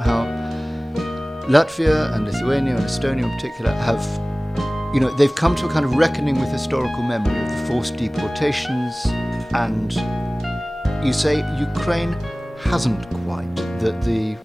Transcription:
0.05 D#2 D#3 A#3 F#4 D#5 F#5, kick, ride
0.51 ride
0.94 A#3 F#4 A#4 D#5, snare, ride
1.41 C#5, ride
1.85 A#1 A#3 F#4 D#5, kick, ride
1.90 D#5
2.32 A#1 F#5, ride
2.75 A#3 F#4 D#5, snare, ride
2.96 F5
3.22 A#5, ride
3.65 G#1 G#2 C4 G#4 D#5, kick, ride
3.69 G#5
4.12 ride
4.55 C4 G#4 D#5 C6, snare, ride
5.02 C#6, ride
5.45 D#2 C4 G#4 D#5 C6, kick, ride
5.91 D#2 G#5, ride
6.35 C4 G#4 D#5, snare, ride
6.80 G#5, ride
7.25 D#2 D#3 A#3 F#4 D#5, kick, ride
7.30 A#5
7.71 ride
8.14 A#3 F#4 D#5, snare, ride
8.18 G#5
8.60 ride
8.65 G#5
9.04 A#1 A#3 F#4 D#5, kick, ride
9.09 A#5
9.50 A#1, ride
9.95 A#3 F#4 D#5 G#5, snare, ride
10.40 ride
10.44 F5
10.85 G#1 G#2 C4 G#4 D#5, kick, ride
11.30 ride
11.34 F#5
11.75 C3 G#4 D#5, snare, ride
11.79 D#5
12.20 C#5, ride
12.65 A#1 A#2 A#3 F4 C#5, kick, ride
13.11 F2, ride
13.57 A#3 F4 C#5, snare, ride
14.02 kick, ride

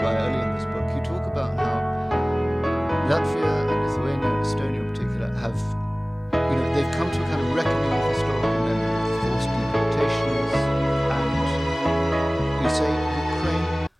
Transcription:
Already playing: G#3 A3 E4 F#4 D#5
0.00 F#1 A4 E5
0.80 E1
1.33 F#1
1.58 A3 F#4
2.11 E1 F#3 G#3 B3 D#4 G#4
2.64 E4 C#5
2.89 F#1 D#4 B4
3.17 B3 G#4
3.42 G#1 B3 G#4
3.68 D#4 B4
3.96 F#1
4.22 G#1 G#3 B3 D#4 B4
5.02 B1
5.54 G#1
6.33 E1 E3 B3 E4 G#4 B4 D#5 G#5
7.13 F#1
7.38 B4 B5
7.65 G#1 E4 G#4 B4 C#5
7.91 E4 G#4 B4 F#5
8.17 G#1
8.43 A1 A2 E3 A3 C#4 E4 A4 C#5 A5
9.23 B1
9.74 A1 E4 G#4 A4 C#5
10.00 E4 G#4 A4 C#5 C#6
10.53 C#2 C#3 E4 G#4 B4 C#5 E5 B5
11.33 D#2
11.85 E2 E4 G#4 C#5 E5
12.12 E4 G#4 C#5 D#5
12.39 C#2
12.64 D#2 D#3 D#4 F#4 A4 B4 D#5 A5
13.44 E2

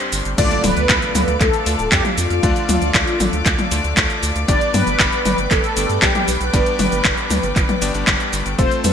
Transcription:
Already playing: G2 G3 C4 D4 G4 C5 D5 C6
0.12 G1, open hi-hat, cabasa
0.25 G1, closed hi-hat, cabasa
0.38 D2 D3 A3 D4 F4 A4 D5 F5 D6, kick, closed hi-hat, crash, impact, cabasa
0.51 closed hi-hat, cabasa
0.64 D1 B4, open hi-hat, high tom, cabasa
0.77 D2, closed hi-hat, cabasa
0.89 D2, kick, clap, closed hi-hat, cabasa
1.02 closed hi-hat, cabasa
1.15 D2, open hi-hat, high tom, cabasa
1.28 D2, closed hi-hat, cabasa
1.40 D2 A4, kick, clap, closed hi-hat, cabasa
1.54 closed hi-hat, cabasa
1.66 D2 D3 A3 D4 F4 D5, open hi-hat, cabasa
1.79 D1, closed hi-hat, cabasa
1.92 F2 G4, kick, clap, closed hi-hat, cabasa
2.05 closed hi-hat, high tom, cabasa
2.17 F2 F4, open hi-hat, cabasa
2.30 F2, closed hi-hat, cabasa
2.43 D2 D3 A3 D4 F4 D5, kick, closed hi-hat, cabasa
2.56 closed hi-hat, cabasa
2.69 D2, open hi-hat, high tom, cabasa
2.82 D2, closed hi-hat, cabasa
2.94 D2, kick, clap, closed hi-hat, cabasa
3.07 closed hi-hat, cabasa
3.20 A1, open hi-hat, high tom, cabasa
3.33 D2, closed hi-hat, cabasa
3.46 D2, kick, clap, closed hi-hat, cabasa
3.59 closed hi-hat, high tom, cabasa
3.71 D2 D3 A3 D4 F4 D5, open hi-hat, cabasa
3.84 D2, closed hi-hat, cabasa
3.97 D2, kick, clap, closed hi-hat, cabasa
4.10 closed hi-hat, cabasa
4.23 D2, open hi-hat, cabasa
4.36 D2, closed hi-hat, cabasa
4.48 G1 G2 B3 D4 G4 B4 D5 G5, kick, closed hi-hat, cabasa
4.61 closed hi-hat, cabasa
4.74 G2 B4, open hi-hat, high tom, cabasa
4.87 G1, closed hi-hat, cabasa
5.00 G1, kick, clap, closed hi-hat, cabasa
5.13 closed hi-hat, cabasa
5.25 G1, open hi-hat, high tom, cabasa
5.38 G1, closed hi-hat, cabasa
5.51 G1 A4, kick, clap, closed hi-hat, cabasa
5.64 closed hi-hat, cabasa
5.77 G1 G2 B3 D4 G4 D5, open hi-hat, cabasa
5.89 G2, closed hi-hat, cabasa
6.02 B1 G4, kick, clap, closed hi-hat, cabasa
6.15 closed hi-hat, high tom, cabasa
6.28 B1 B4, open hi-hat, cabasa
6.41 B1, closed hi-hat, cabasa
6.54 G1 G2 B3 D4 G4 D5, kick, closed hi-hat, cabasa
6.66 closed hi-hat, cabasa
6.79 G1, open hi-hat, high tom, cabasa
6.92 G1, closed hi-hat, cabasa
7.05 G1, kick, clap, closed hi-hat, cabasa
7.18 closed hi-hat, cabasa
7.30 D2, open hi-hat, high tom, cabasa
7.43 G1, closed hi-hat, cabasa
7.56 G1, kick, clap, closed hi-hat, cabasa
7.69 closed hi-hat, high tom, cabasa
7.82 G1 G2 B3 D4 G4 D5, open hi-hat, cabasa
7.95 G1 G2 B3 D4 G4 D5, closed hi-hat, cabasa
8.07 G1, kick, clap, closed hi-hat, cabasa
8.20 closed hi-hat, cabasa
8.33 G1, open hi-hat, cabasa
8.46 G1, closed hi-hat, cabasa
8.58 F1 A3 C4 F4 A4 C5 F5 A5, kick, closed hi-hat, cabasa
8.71 closed hi-hat, cabasa
8.84 F2 B4, open hi-hat, high tom, cabasa

